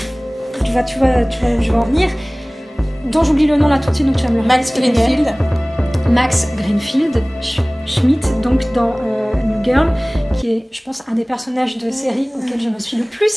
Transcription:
0.00 0.31 A1 loud
0.00 1.67 B2 medium
0.00 10.42 C3 medium
0.00 3.56 G3 medium
0.00 1.65 A3 medium
0.00 3.56 A3 medium
0.00 1.66 G4 medium
0.00 1.66 A4 medium
0.00 0.57 C5 loud
0.00 1.67 C5 medium
0.00 10.42 E5 medium
0.60 1.02 G1 loud
0.60 1.01 E5 loud
1.04 1.15 A1 medium
1.04 1.45 E5 loud
1.15 1.41 A1 loud
1.42 1.58 G1 loud
1.42 1.59 D5 loud
1.58 1.69 A1 medium
1.58 2.37 C5 medium
1.68 1.96 A1 loud
1.68 3.56 A3 medium
1.68 3.59 C4 medium
1.68 3.57 G4 medium
1.68 3.57 C5 medium
1.68 3.58 D5 medium
1.97 2.50 A1 loud
2.79 3.20 G1 loud
3.22 3.59 A1 medium
3.59 3.87 D2 loud
3.59 5.74 D3 medium
3.59 8.20 F3 medium
3.59 10.42 A3 medium
3.59 5.75 C4 medium
3.59 8.20 D4 medium
3.59 5.75 F4 medium
3.59 5.76 E5 medium
3.88 4.14 D2 loud
4.15 4.68 D2 medium
4.15 4.94 C5 loud
4.97 5.38 C2 loud
4.97 5.38 E5 loud
5.40 5.51 D2 loud
5.40 5.81 E5 loud
5.51 5.78 D2 medium
5.78 5.94 C2 loud
5.78 7.92 D3 medium
5.78 7.93 C4 medium
5.78 7.94 F4 medium
5.78 5.95 D5 loud
5.78 7.94 E5 medium
5.94 6.05 D2 medium
5.94 6.73 C5 medium
6.06 6.32 D2 loud
6.33 6.86 D2 loud
7.15 7.57 C2 medium
7.58 7.96 D2 loud
7.97 8.23 F2 medium
8.23 8.51 A1 loud
8.23 10.42 B2 medium
8.23 10.42 G3 medium
8.23 10.38 A3 medium
8.23 10.38 G4 medium
8.23 10.39 A4 medium
8.23 10.40 C5 medium
8.51 9.04 A1 loud
8.51 9.36 C5 loud
9.33 9.75 G1 loud
9.33 9.77 E5 loud
9.76 9.87 A1 medium
9.76 10.18 E5 loud
9.88 10.14 A1 loud
10.15 10.30 G1 medium
10.15 10.32 D5 loud
10.31 10.42 A1 medium
10.31 10.42 C5 medium

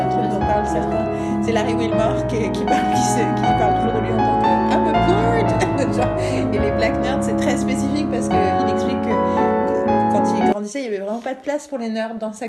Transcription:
0.00 0.38 C2 soft
0.00 0.44 C3 soft
0.00 0.29 G#3 soft
0.00 0.16 D#4 soft
0.00 0.03 F#4 soft
0.00 0.24 F#4 soft
0.00 0.43 D#5 medium
0.00 0.44 E5 medium
0.00 0.41 F#5 medium
0.16 0.37 D#4 soft
0.29 0.42 G#3 soft
0.41 1.88 C#2 soft
0.41 0.92 G#5 medium
0.54 0.74 G#4 soft
0.67 0.87 E4 soft
0.80 1.00 G#3 soft
0.91 1.13 G#2 soft
0.91 1.42 E5 medium
1.06 1.26 G#4 soft
1.19 1.38 E4 soft
1.31 1.50 G#3 soft
1.44 1.63 G#2 soft
1.55 1.75 G#4 soft
1.67 1.87 E4 soft
1.79 1.92 G#3 soft
1.92 3.41 B1 medium
1.92 2.69 D#5 medium
2.05 2.26 G#4 soft
2.17 2.38 D#4 soft
2.31 2.52 G#3 soft
2.43 2.64 B2 soft
2.56 2.77 G#4 soft
2.68 2.89 D#4 soft
2.68 2.94 F#5 medium
2.82 3.02 G#3 soft
2.93 3.14 B2 soft
2.93 3.44 G#5 medium
3.06 3.26 G#4 soft
3.20 3.40 D#4 soft
3.31 3.44 G#3 soft
3.43 4.92 A1 medium
3.43 4.20 F#5 medium
3.56 3.77 F#4 soft
3.69 3.90 C#4 soft
3.81 4.02 A3 soft
3.94 4.15 A2 soft
4.07 4.28 F#4 soft
4.19 4.40 C#4 soft
4.19 4.45 G#5 medium
4.32 4.53 A3 soft
4.44 4.65 A2 soft
4.44 4.95 A5 medium
4.58 4.78 F#4 soft
4.70 4.90 C#4 soft
4.83 4.96 A3 soft
4.94 5.45 A#1 medium
4.94 5.46 F5 medium
5.09 5.29 D#4 soft
5.21 5.42 C#4 soft
5.34 5.47 G3 soft
5.46 5.98 G#1 medium
5.46 5.99 E5 medium
5.61 5.81 E4 soft
5.74 5.95 C#4 soft
5.87 6.00 G#3 soft
5.98 6.55 G#1 medium
5.98 6.56 D#5 medium
6.15 6.37 F#4 soft
6.30 6.52 C4 soft
6.43 6.58 A3 soft
6.56 8.28 C#2 soft
6.56 8.03 C#5 medium
6.73 6.96 E4 soft
6.87 7.10 C#4 soft
7.01 7.25 G#3 soft
7.16 7.39 G#2 soft
7.31 7.54 E4 soft
7.45 7.68 C#4 soft
7.60 7.83 G#3 soft
7.75 7.98 G#2 soft
7.90 8.12 E4 soft
8.04 8.26 C#4 soft
8.18 8.32 G#3 soft
8.31 8.58 F#2 medium
8.31 9.08 F#4 medium
8.31 9.07 C#5 medium
8.31 9.11 F#5 medium
8.59 8.82 F#3 soft
8.59 8.82 A3 soft
8.59 8.83 C#4 soft
8.84 9.08 F#3 soft
8.84 9.08 A3 soft
8.84 9.08 C#4 soft
9.11 9.35 F#3 soft
9.11 9.35 A3 soft
9.11 9.36 C#4 soft
9.11 9.35 B4 medium
9.11 9.37 B5 medium
9.37 9.61 F#3 soft
9.37 9.62 A3 soft
9.37 9.62 C#4 soft
9.37 9.86 A4 soft
9.37 9.86 F#5 soft
9.37 9.90 A5 medium
9.62 9.86 F#3 soft
9.62 9.87 A3 soft
9.62 9.87 C#4 soft
9.86 10.13 A2 medium
9.86 10.38 G#4 medium
9.86 10.42 G#5 medium
10.16 10.40 F#3 soft
10.16 10.40 A3 soft
10.16 10.40 C#4 soft
10.41 10.52 F#3 soft
10.41 10.52 A3 soft
10.41 10.52 C#4 soft
10.41 10.52 F#4 medium
10.41 10.52 C#5 medium
10.41 10.52 F#5 medium

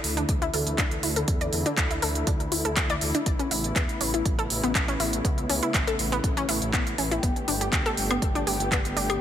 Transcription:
0.00 0.25 D2 medium
0.00 3.22 D3 medium
0.00 3.22 E3 medium
0.00 3.22 A3 medium
0.00 7.19 E4 medium
0.04 open hi-hat medium
0.17 0.23 D4 loud
0.17 closed hi-hat soft
0.29 0.50 D2 medium
0.29 kick loud
0.29 closed hi-hat medium
0.42 0.51 E4 loud
0.42 closed hi-hat soft
0.54 0.65 D2 medium
0.54 0.61 A4 medium
0.54 open hi-hat loud
0.67 0.76 D2 loud
0.67 closed hi-hat soft
0.78 0.99 D2 medium
0.78 0.89 D4 medium
0.78 kick loud
0.78 clap loud
0.78 closed hi-hat medium
0.91 closed hi-hat soft
1.03 1.24 D2 medium
1.03 1.07 E4 medium
1.03 open hi-hat medium
1.16 1.26 A4 medium
1.16 closed hi-hat soft
1.28 1.49 E2 medium
1.28 kick loud
1.28 closed hi-hat medium
1.41 1.51 D5 medium
1.41 closed hi-hat soft
1.53 1.64 E2 medium
1.53 open hi-hat loud
1.66 1.72 D4 loud
1.66 closed hi-hat soft
1.77 1.98 D2 medium
1.77 kick loud
1.77 clap loud
1.77 closed hi-hat medium
1.91 2.00 E4 loud
1.91 closed hi-hat soft
2.02 2.23 D2 medium
2.02 2.09 A4 medium
2.02 open hi-hat medium
2.15 closed hi-hat soft
2.27 2.48 D2 loud
2.27 2.38 D4 medium
2.27 kick loud
2.27 closed hi-hat medium
2.40 closed hi-hat soft
2.52 2.63 D2 medium
2.52 2.56 E4 medium
2.52 open hi-hat loud
2.65 2.75 D2 loud
2.65 2.75 A4 medium
2.65 closed hi-hat soft
2.77 2.98 D2 medium
2.77 kick loud
2.77 clap loud
2.77 closed hi-hat medium
2.90 2.99 D5 loud
2.90 closed hi-hat soft
3.01 3.13 D2 medium
3.01 open hi-hat medium
3.15 3.21 D4 loud
3.15 closed hi-hat soft
3.26 3.37 A1 loud
3.26 7.19 C#3 medium
3.26 9.20 A3 medium
3.26 7.19 B3 medium
3.26 kick loud
3.26 closed hi-hat medium
3.39 3.49 C#4 loud
3.39 closed hi-hat soft
3.51 3.72 A1 medium
3.51 3.58 E4 medium
3.51 open hi-hat loud
3.64 closed hi-hat soft
3.76 3.87 E2 medium
3.76 3.87 B3 medium
3.76 kick loud
3.76 clap loud
3.76 closed hi-hat medium
3.89 closed hi-hat soft
4.01 4.22 A1 medium
4.01 4.05 C#4 medium
4.01 open hi-hat loud
4.14 4.23 E4 medium
4.14 closed hi-hat soft
4.25 4.46 A1 medium
4.25 kick loud
4.25 closed hi-hat medium
4.39 4.48 A4 loud
4.39 closed hi-hat soft
4.50 4.61 A1 medium
4.50 open hi-hat loud
4.63 4.73 A1 medium
4.63 4.70 B3 loud
4.63 closed hi-hat soft
4.75 4.96 A1 medium
4.75 kick loud
4.75 clap loud
4.75 closed hi-hat medium
4.88 4.98 C#4 loud
4.88 closed hi-hat soft
5.00 5.21 A1 medium
5.00 5.07 E4 medium
5.00 open hi-hat medium
5.13 closed hi-hat soft
5.25 5.46 C#2 medium
5.25 5.35 B3 medium
5.25 kick loud
5.25 closed hi-hat medium
5.38 closed hi-hat soft
5.49 5.60 C#2 medium
5.49 5.54 C#4 medium
5.49 open hi-hat loud
5.63 5.72 E4 medium
5.63 closed hi-hat soft
5.74 5.95 A1 medium
5.74 kick loud
5.74 clap loud
5.74 closed hi-hat medium
5.87 5.97 A4 loud
5.87 closed hi-hat soft
5.99 6.20 A1 medium
5.99 open hi-hat medium
6.12 6.19 B3 loud
6.12 closed hi-hat soft
6.24 6.45 A1 loud
6.24 kick loud
6.24 closed hi-hat medium
6.37 6.46 C#4 loud
6.37 closed hi-hat soft
6.49 6.60 A1 medium
6.49 6.56 E4 medium
6.49 open hi-hat loud
6.62 6.72 A1 loud
6.62 closed hi-hat soft
6.73 6.94 A1 medium
6.73 6.84 B3 medium
6.73 kick loud
6.73 clap loud
6.73 closed hi-hat medium
6.87 closed hi-hat soft
6.98 7.19 A1 medium
6.98 7.03 C#4 medium
6.98 open hi-hat medium
7.11 7.21 E4 medium
7.11 closed hi-hat soft
7.23 7.34 G1 medium
7.23 9.20 D3 medium
7.23 7.34 B3 medium
7.23 9.20 B3 medium
7.23 9.20 G4 medium
7.23 kick loud
7.23 closed hi-hat medium
7.36 closed hi-hat soft
7.48 7.69 G1 medium
7.48 7.52 D4 medium
7.48 open hi-hat loud
7.61 7.70 G4 medium
7.61 closed hi-hat soft
7.73 7.84 D2 medium
7.73 kick loud
7.73 clap loud
7.73 closed hi-hat medium
7.86 7.95 A4 loud
7.86 closed hi-hat soft
7.97 8.18 G1 medium
7.97 open hi-hat medium
8.11 8.17 B3 loud
8.11 closed hi-hat soft
8.11 high woodblock medium
8.22 8.43 G1 medium
8.22 kick loud
8.22 closed hi-hat medium
8.35 8.45 D4 loud
8.35 closed hi-hat soft
8.47 8.58 G1 medium
8.47 8.54 G4 medium
8.47 open hi-hat medium
8.60 8.70 G1 medium
8.60 closed hi-hat soft
8.72 8.93 G1 medium
8.72 8.82 B3 medium
8.72 kick loud
8.72 clap loud
8.72 closed hi-hat medium
8.85 closed hi-hat soft
8.96 9.17 G1 loud
8.96 9.01 D4 medium
8.96 open hi-hat medium
9.10 9.19 G4 medium
9.10 closed hi-hat soft
9.10 high woodblock medium

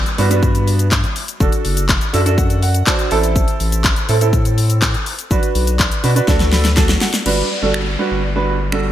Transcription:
0.06 closed hi-hat medium
0.06 shaker medium
0.18 1.05 G2 medium
0.18 0.25 G3 medium
0.18 0.25 B3 medium
0.18 0.25 D4 medium
0.18 0.25 F#4 medium
0.18 0.25 B4 medium
0.18 open hi-hat medium
0.18 shaker medium
0.30 0.85 G3 medium
0.30 0.85 B3 medium
0.30 0.85 D4 medium
0.30 0.85 F#4 medium
0.30 0.85 B4 loud
0.30 closed hi-hat medium
0.30 shaker medium
0.43 kick loud
0.43 shaker medium
0.55 closed hi-hat medium
0.55 shaker medium
0.68 open hi-hat medium
0.68 shaker medium
0.79 closed hi-hat medium
0.79 shaker medium
0.92 kick loud
0.92 clap loud
0.92 shaker medium
1.04 closed hi-hat soft
1.04 shaker soft
1.16 open hi-hat medium
1.16 shaker medium
1.28 closed hi-hat medium
1.28 shaker medium
1.40 1.49 F#1 loud
1.40 1.81 D4 medium
1.40 1.81 F#4 medium
1.40 1.81 A4 medium
1.40 kick loud
1.40 shaker medium
1.52 closed hi-hat medium
1.52 shaker medium
1.65 2.00 F#1 loud
1.65 open hi-hat medium
1.65 shaker medium
1.77 closed hi-hat medium
1.77 shaker medium
1.89 kick loud
1.89 clap loud
1.89 clap medium
1.89 shaker medium
2.01 closed hi-hat medium
2.01 shaker medium
2.13 2.83 F#2 medium
2.13 2.20 D4 medium
2.13 2.20 F#4 medium
2.13 2.21 A4 loud
2.13 2.36 E5 medium
2.13 open hi-hat medium
2.13 shaker medium
2.26 2.60 D4 medium
2.26 2.60 F#4 medium
2.26 2.60 A4 medium
2.26 closed hi-hat medium
2.26 shaker medium
2.38 2.61 F#5 medium
2.38 kick loud
2.38 shaker medium
2.50 closed hi-hat medium
2.50 shaker medium
2.63 2.85 F#5 medium
2.63 open hi-hat medium
2.63 shaker medium
2.74 closed hi-hat medium
2.74 shaker medium
2.87 3.11 D4 medium
2.87 3.11 F#4 medium
2.87 3.11 C5 loud
2.87 3.10 A5 medium
2.87 kick loud
2.87 clap loud
2.87 shaker medium
2.99 closed hi-hat soft
2.99 shaker soft
3.11 3.46 A1 loud
3.11 3.89 C4 medium
3.11 3.90 E4 medium
3.11 3.90 A4 loud
3.11 3.34 A5 medium
3.11 open hi-hat medium
3.11 shaker medium
3.23 closed hi-hat medium
3.23 shaker medium
3.36 kick loud
3.36 shaker medium
3.48 closed hi-hat medium
3.48 shaker medium
3.60 3.95 A1 loud
3.60 open hi-hat medium
3.60 shaker medium
3.72 closed hi-hat medium
3.72 shaker medium
3.84 kick loud
3.84 clap loud
3.84 clap medium
3.84 shaker medium
3.96 closed hi-hat medium
3.96 shaker medium
4.09 4.96 A2 medium
4.09 4.16 C4 medium
4.09 4.16 E4 medium
4.09 4.16 A4 loud
4.09 open hi-hat medium
4.09 shaker medium
4.21 4.75 C4 medium
4.21 4.75 E4 medium
4.21 4.75 A4 loud
4.21 closed hi-hat medium
4.21 shaker medium
4.33 kick loud
4.33 shaker medium
4.45 closed hi-hat medium
4.45 shaker medium
4.58 open hi-hat medium
4.58 shaker medium
4.70 closed hi-hat medium
4.70 shaker medium
4.82 kick loud
4.82 clap loud
4.82 clap medium
4.82 shaker medium
4.94 closed hi-hat soft
4.94 shaker soft
5.06 open hi-hat medium
5.06 shaker medium
5.19 closed hi-hat medium
5.19 shaker medium
5.31 5.39 B1 loud
5.31 5.71 D4 medium
5.31 5.72 F#4 medium
5.31 5.72 B4 loud
5.31 kick loud
5.31 shaker medium
5.43 closed hi-hat medium
5.43 shaker medium
5.55 5.90 B1 loud
5.55 open hi-hat medium
5.55 shaker medium
5.67 closed hi-hat medium
5.67 shaker medium
5.79 kick loud
5.79 clap medium
5.79 clap loud
5.79 shaker medium
5.91 closed hi-hat medium
5.91 shaker medium
6.03 6.21 B2 loud
6.03 6.11 D4 medium
6.03 6.11 F#4 medium
6.03 6.11 B4 medium
6.03 open hi-hat medium
6.03 shaker medium
6.16 6.27 D4 medium
6.16 6.27 F#4 medium
6.16 6.28 B4 medium
6.16 closed hi-hat medium
6.16 shaker medium
6.28 6.97 D2 loud
6.28 6.67 D4 loud
6.28 6.67 F#4 medium
6.28 6.67 A4 loud
6.28 kick loud
6.28 snare medium
6.28 shaker medium
6.40 snare medium
6.40 closed hi-hat medium
6.40 shaker medium
6.53 6.75 B5 medium
6.53 snare medium
6.53 open hi-hat medium
6.53 shaker medium
6.65 snare medium
6.65 closed hi-hat medium
6.65 shaker medium
6.77 7.04 D4 medium
6.77 7.04 F#4 medium
6.77 7.04 A4 loud
6.77 7.00 A5 medium
6.77 kick loud
6.77 snare medium
6.77 clap loud
6.77 shaker medium
6.89 snare medium
6.89 closed hi-hat soft
6.89 shaker soft
7.01 7.24 F#5 medium
7.01 snare loud
7.01 open hi-hat medium
7.01 shaker soft
7.14 snare loud
7.14 closed hi-hat medium
7.14 shaker medium
7.26 7.43 G1 medium
7.26 7.46 G3 medium
7.26 7.46 D4 medium
7.26 7.46 F#4 medium
7.26 7.46 B4 medium
7.26 crash medium
7.26 downlifter medium
7.62 7.97 G1 medium
7.62 7.83 G3 medium
7.62 7.83 D4 medium
7.62 7.83 F#4 medium
7.62 7.83 A4 medium
7.74 finger snap loud
7.99 8.19 G3 medium
7.99 8.19 D4 medium
7.99 8.19 F#4 medium
7.99 8.20 B4 medium
8.11 8.92 G1 medium
8.36 8.56 G3 medium
8.36 8.56 D4 medium
8.36 8.56 F#4 medium
8.36 8.56 B4 medium
8.72 8.92 G3 medium
8.72 8.92 D4 medium
8.72 8.92 F#4 medium
8.72 8.92 A4 medium
8.72 finger snap loud

